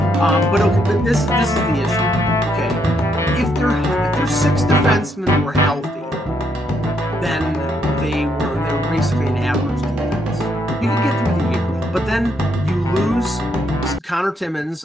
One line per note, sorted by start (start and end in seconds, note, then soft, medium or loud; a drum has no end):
0.00 0.51 G2 medium
0.00 0.13 E3 medium
0.00 0.24 F3 medium
0.00 0.13 G3 medium
0.00 0.24 F4 medium
0.00 0.24 F5 medium
0.14 0.29 D3 medium
0.14 0.29 F3 loud
0.14 high conga soft
0.14 high timbale medium
0.29 0.56 D3 medium
0.29 0.56 F3 loud
0.29 0.52 C4 medium
0.29 0.52 C5 medium
0.29 0.53 D5 medium
0.29 high conga soft
0.29 high timbale medium
0.42 high conga loud
0.57 0.96 G2 medium
0.57 0.71 D3 medium
0.57 0.80 F3 medium
0.57 0.71 F3 medium
0.57 0.81 F4 medium
0.57 0.81 F5 medium
0.57 low conga medium
0.57 low timbale loud
0.71 0.99 G2 medium
0.71 0.99 B2 medium
0.71 high conga soft
0.71 low conga medium
0.85 1.09 B3 medium
0.85 1.09 B4 medium
0.85 1.09 D5 medium
0.85 high conga soft
0.85 low timbale medium
0.99 1.65 D2 medium
0.99 high conga medium
1.13 1.25 A3 medium
1.13 1.26 A4 medium
1.13 1.26 D5 medium
1.13 high conga medium
1.13 low timbale medium
1.28 1.51 F3 medium
1.28 1.42 F3 medium
1.28 1.42 B3 loud
1.28 1.52 F4 medium
1.28 1.52 F5 medium
1.28 high bongo medium
1.28 high conga soft
1.42 1.72 F3 medium
1.42 1.72 A3 loud
1.42 high bongo soft
1.42 high conga soft
1.42 high timbale medium
1.56 1.80 A3 medium
1.56 1.80 A4 medium
1.56 1.81 D5 medium
1.56 high bongo medium
1.56 high conga loud
1.56 high timbale medium
1.70 2.10 A1 medium
1.70 1.86 E3 medium
1.70 1.86 G3 medium
1.70 high bongo soft
1.70 high conga soft
1.85 1.97 F3 medium
1.85 2.12 F3 medium
1.85 2.13 A3 loud
1.85 1.97 F4 medium
1.85 1.98 F5 medium
1.85 high bongo medium
1.85 high conga soft
1.85 high timbale medium
1.99 2.23 F3 medium
1.99 2.23 F4 medium
1.99 2.23 F5 medium
1.99 high conga soft
1.99 high timbale medium
2.13 2.79 A1 medium
2.13 2.41 F3 medium
2.13 2.41 A3 loud
2.13 high bongo soft
2.13 low bongo medium
2.13 high conga medium
2.13 high timbale medium
2.27 2.51 E3 medium
2.27 2.51 E4 medium
2.27 2.52 E5 medium
2.27 high bongo soft
2.27 high conga medium
2.42 2.69 E3 medium
2.42 2.70 G3 loud
2.42 high bongo medium
2.42 high conga soft
2.42 high timbale medium
2.56 2.80 G3 medium
2.56 2.80 G4 medium
2.56 2.80 A4 medium
2.56 high bongo soft
2.56 high conga soft
2.70 2.98 C#3 medium
2.70 2.98 E3 medium
2.70 high bongo medium
2.70 high conga loud
2.70 high timbale medium
2.84 3.24 E2 medium
2.84 3.08 E3 medium
2.84 3.09 E4 medium
2.84 3.09 E5 medium
2.84 high bongo soft
2.84 low conga medium
2.84 high timbale medium
2.98 3.13 E3 medium
2.98 3.13 G3 loud
2.98 high bongo medium
2.98 high conga soft
2.98 low conga medium
3.13 3.40 C#3 medium
3.13 3.41 E3 loud
3.13 3.37 G3 medium
3.13 3.37 G4 medium
3.13 3.37 A4 medium
3.13 high conga soft
3.13 high timbale medium
3.27 3.93 D2 medium
3.27 high bongo soft
3.27 low bongo medium
3.27 high conga medium
3.27 high timbale medium
3.41 3.53 F#3 medium
3.41 3.54 F#4 medium
3.41 3.54 A4 medium
3.41 high bongo soft
3.41 high conga medium
3.56 3.83 A2 medium
3.56 3.79 D3 medium
3.56 3.83 D3 loud
3.56 3.79 D4 medium
3.56 3.80 D5 medium
3.56 high bongo medium
3.70 high bongo soft
3.70 high conga soft
3.70 high timbale medium
3.84 4.14 D3 medium
3.84 4.08 F#3 medium
3.84 4.14 F#3 loud
3.84 4.08 F#4 medium
3.84 4.09 A4 medium
3.84 high bongo medium
3.84 high conga loud
3.84 high timbale loud
3.98 4.38 A1 loud
3.98 high bongo soft
3.98 high conga soft
4.13 4.21 A2 medium
4.13 4.25 D3 medium
4.13 4.21 E3 loud
4.13 4.25 D4 medium
4.13 4.25 D5 medium
4.13 high bongo medium
4.13 high conga soft
4.13 high timbale medium
4.27 4.55 B2 medium
4.27 4.51 D3 medium
4.27 4.55 D3 loud
4.27 4.51 D4 medium
4.27 4.51 D5 medium
4.27 high conga soft
4.27 high timbale medium
4.41 4.68 G1 medium
4.41 high bongo soft
4.41 low bongo medium
4.41 high conga medium
4.41 high timbale medium
4.41 low timbale medium
4.56 4.70 G2 medium
4.56 4.70 B2 medium
4.56 4.67 D3 medium
4.56 4.68 D4 medium
4.56 4.68 D5 medium
4.56 high bongo soft
4.56 high conga medium
4.69 4.80 G1 loud
4.69 4.77 B2 loud
4.69 4.77 D3 loud
4.69 4.77 G3 loud
4.69 4.79 B3 loud
4.69 4.79 D4 loud
4.69 4.79 G4 loud
4.69 low bongo loud
4.69 high conga loud
4.69 high timbale loud
4.83 4.94 G1 loud
4.83 4.92 B2 loud
4.83 4.92 D3 loud
4.83 4.92 G3 loud
4.83 4.93 B3 loud
4.83 4.93 D4 loud
4.83 4.93 G4 loud
4.83 low bongo loud
4.83 high conga loud
4.83 high timbale loud
5.26 5.37 G1 loud
5.26 5.34 B2 loud
5.26 5.34 D3 loud
5.26 5.34 G3 loud
5.26 5.36 B3 loud
5.26 5.36 D4 loud
5.26 5.36 G4 loud
5.26 low bongo loud
5.26 high conga loud
5.26 high timbale loud
5.55 5.66 G1 loud
5.55 5.63 B2 loud
5.55 5.63 D3 loud
5.55 5.63 G3 loud
5.55 5.64 B3 loud
5.55 5.64 D4 loud
5.55 5.64 G4 loud
5.55 low bongo medium
5.55 high conga loud
5.55 high timbale loud
5.83 6.07 E3 medium
5.83 6.07 E4 medium
5.83 6.07 E5 medium
5.83 high bongo medium
5.83 high conga soft
5.83 high timbale medium
5.98 6.26 A2 medium
5.98 6.25 C3 medium
5.98 high bongo soft
5.98 high conga soft
6.12 6.24 G3 medium
6.12 6.24 G4 medium
6.12 6.24 B4 medium
6.12 high bongo medium
6.12 high conga medium
6.12 high timbale medium
6.12 low timbale medium
6.26 6.66 C2 medium
6.26 6.80 G2 medium
6.26 6.80 B2 medium
6.26 6.50 E3 medium
6.26 6.50 E4 medium
6.26 6.50 E5 medium
6.26 high bongo soft
6.26 high conga soft
6.41 high bongo medium
6.41 high conga soft
6.41 high timbale medium
6.55 6.78 G3 medium
6.55 6.78 G4 medium
6.55 6.79 B4 medium
6.55 high conga soft
6.55 high timbale medium
6.69 7.35 A1 medium
6.69 high bongo medium
6.69 low bongo medium
6.69 high conga medium
6.69 low timbale medium
6.83 6.91 B2 medium
6.83 6.90 D3 medium
6.83 7.07 E3 medium
6.83 7.07 E4 medium
6.83 7.07 E5 medium
6.83 high bongo soft
6.83 high conga medium
6.83 high timbale medium
6.97 7.25 C#3 medium
6.97 7.24 E3 loud
6.97 high bongo medium
6.97 high timbale medium
7.11 7.35 G3 medium
7.11 7.35 G4 medium
7.11 7.35 A4 medium
7.11 high bongo soft
7.11 high conga soft
7.25 7.41 A2 medium
7.25 7.40 C#3 medium
7.25 high bongo medium
7.25 high conga medium
7.25 high timbale medium
7.25 low timbale medium
7.40 7.80 E2 medium
7.40 7.48 G2 medium
7.40 7.47 B2 medium
7.40 7.63 E3 medium
7.40 7.63 E4 medium
7.40 7.64 E5 medium
7.40 high conga soft
7.40 high timbale medium
7.54 7.82 A2 medium
7.54 7.81 C#3 medium
7.54 high bongo medium
7.54 high conga soft
7.68 7.80 G3 medium
7.68 7.80 G4 medium
7.68 7.80 A4 medium
7.68 high bongo soft
7.68 high conga soft
7.68 high timbale medium
7.82 8.49 D2 medium
7.82 8.04 A2 medium
7.82 8.03 C#3 medium
7.82 8.06 G3 medium
7.82 8.07 G4 medium
7.82 8.07 A4 medium
7.82 high bongo medium
7.82 low bongo medium
7.82 high conga medium
7.82 high timbale medium
7.82 low timbale medium
7.97 high bongo soft
7.97 high conga medium
7.97 high timbale medium
8.11 8.53 A2 medium
8.11 8.52 C3 medium
8.11 8.35 D3 medium
8.11 8.35 D4 medium
8.11 8.35 D5 medium
8.11 high bongo medium
8.11 high conga soft
8.11 high timbale medium
8.26 high bongo soft
8.26 high conga soft
8.40 8.52 F3 medium
8.40 8.52 F4 medium
8.40 8.52 A4 medium
8.40 high bongo medium
8.40 high conga medium
8.40 high timbale medium
8.40 low timbale medium
8.54 8.94 A1 medium
8.54 8.95 C3 medium
8.54 8.78 D3 medium
8.54 8.95 E3 loud
8.54 8.78 D4 medium
8.54 8.78 D5 medium
8.54 high bongo soft
8.54 high conga soft
8.68 high bongo medium
8.68 high conga soft
8.68 high timbale medium
8.83 9.07 F3 medium
8.83 9.07 F4 medium
8.83 9.07 A4 medium
8.83 high conga soft
8.83 high timbale medium
8.97 9.63 G1 medium
8.97 9.06 A2 medium
8.97 9.05 D3 medium
8.97 high bongo medium
8.97 low bongo medium
8.97 high conga medium
8.97 low timbale medium
9.11 9.66 G2 medium
9.11 9.35 B2 medium
9.11 9.65 B2 medium
9.11 9.35 B3 medium
9.11 9.36 B4 medium
9.11 high bongo soft
9.11 high conga medium
9.11 high timbale medium
9.26 high bongo medium
9.26 high conga soft
9.26 high timbale medium
9.40 9.64 D3 medium
9.40 9.64 D4 medium
9.40 9.64 F4 medium
9.40 high bongo soft
9.40 high conga soft
9.40 high timbale medium
9.54 high bongo medium
9.54 high conga medium
9.54 high timbale loud
9.68 10.08 D2 medium
9.68 9.92 B2 medium
9.68 9.92 B3 medium
9.68 9.93 B4 medium
9.68 high conga soft
9.68 high timbale medium
9.83 high bongo medium
9.83 low timbale medium
9.97 10.09 D3 medium
9.97 10.09 D4 medium
9.97 10.10 F4 medium
9.97 high bongo soft
9.97 high conga soft
9.97 low timbale medium
10.11 10.77 A1 medium
10.11 10.35 D3 medium
10.11 10.36 D4 medium
10.11 10.36 F4 medium
10.11 high bongo medium
10.11 low bongo medium
10.11 high conga medium
10.11 low timbale medium
10.26 high bongo soft
10.26 high conga medium
10.26 low timbale medium
10.40 10.63 A2 medium
10.40 10.81 C3 medium
10.40 10.81 E3 medium
10.40 10.64 A3 medium
10.40 10.64 A4 medium
10.40 high bongo medium
10.40 high conga soft
10.40 high timbale medium
10.55 high bongo soft
10.55 high conga soft
10.68 10.80 C3 medium
10.68 10.80 C4 medium
10.68 10.81 E4 medium
10.68 high bongo medium
10.68 high conga medium
10.68 high timbale medium
10.68 low timbale medium
10.82 11.22 A2 medium
10.82 11.06 A2 medium
10.82 11.24 E3 medium
10.82 11.23 G3 loud
10.82 11.07 A3 medium
10.82 11.07 A4 medium
10.82 high bongo soft
10.82 high conga soft
10.97 high bongo medium
10.97 high conga soft
10.97 high timbale medium
11.11 11.35 C3 medium
11.11 11.35 C4 medium
11.11 11.36 E4 medium
11.11 high conga soft
11.11 high timbale medium
11.25 11.92 F2 medium
11.25 11.41 C3 medium
11.25 11.41 F3 medium
11.25 high bongo medium
11.25 low bongo medium
11.25 high conga medium
11.25 low timbale medium
11.39 11.63 A2 medium
11.39 11.94 C3 medium
11.39 11.94 E3 medium
11.39 11.63 A3 medium
11.39 11.64 A4 medium
11.39 high bongo soft
11.39 high conga medium
11.39 high timbale medium
11.54 high bongo medium
11.54 high conga soft
11.54 high timbale medium
11.68 11.92 C3 medium
11.68 11.92 C4 medium
11.68 11.92 E4 medium
11.68 high bongo soft
11.68 high conga soft
11.82 high bongo medium
11.82 high conga medium
11.82 high timbale medium
11.82 low timbale medium
11.96 12.36 C2 medium
11.96 12.20 A2 medium
11.96 12.20 A3 medium
11.96 12.21 A4 medium
11.96 high timbale medium
12.11 high bongo medium
12.11 high conga soft
12.25 12.37 C3 medium
12.25 12.37 C4 medium
12.25 12.37 E4 medium
12.25 high bongo soft
12.25 high conga soft
12.25 high timbale medium
12.39 13.05 G1 medium
12.39 12.63 C3 medium
12.39 12.63 C4 medium
12.39 12.63 E4 medium
12.39 high bongo medium
12.39 low bongo medium
12.39 high conga medium
12.39 high timbale medium
12.39 low timbale medium
12.53 high bongo soft
12.53 high conga medium
12.53 high timbale medium
12.68 12.91 B2 medium
12.68 12.92 B3 medium
12.68 12.92 B4 medium
12.68 high bongo medium
12.68 high conga soft
12.68 high timbale medium
12.82 13.10 A2 medium
12.82 13.10 C3 medium
12.82 high bongo soft
12.82 high conga soft
12.96 13.09 D3 medium
12.96 13.09 D4 medium
12.96 13.09 G4 medium
12.96 high bongo medium
12.96 high conga medium
12.96 high timbale medium
12.96 low timbale medium
13.10 13.51 B1 medium
13.10 13.65 G2 medium
13.10 13.34 B2 medium
13.10 13.65 B2 medium
13.10 13.34 B3 medium
13.10 13.35 B4 medium
13.10 high bongo soft
13.10 high conga soft
13.25 high bongo medium
13.25 high conga soft
13.25 high timbale medium
13.39 13.63 D3 medium
13.39 13.63 D4 medium
13.39 13.63 G4 medium
13.39 high conga soft
13.39 high timbale medium
13.53 13.98 C2 medium
13.53 high bongo medium
13.53 low bongo medium
13.53 high conga medium
13.53 low timbale medium
13.68 13.83 B2 medium
13.68 13.83 D3 medium
13.68 13.91 E3 medium
13.68 13.92 E4 medium
13.68 13.92 E5 medium
13.68 high bongo soft
13.68 high conga medium
13.68 high timbale medium
13.83 13.90 G2 medium
13.83 13.90 C3 medium
13.83 high bongo medium
13.83 high timbale medium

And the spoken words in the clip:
Um, but okay, but this is this is the issue. Okay, if their if their six defensemen were healthy, then they were they were basically an average defense. You could get through the year, but then you lose Connor Timmins.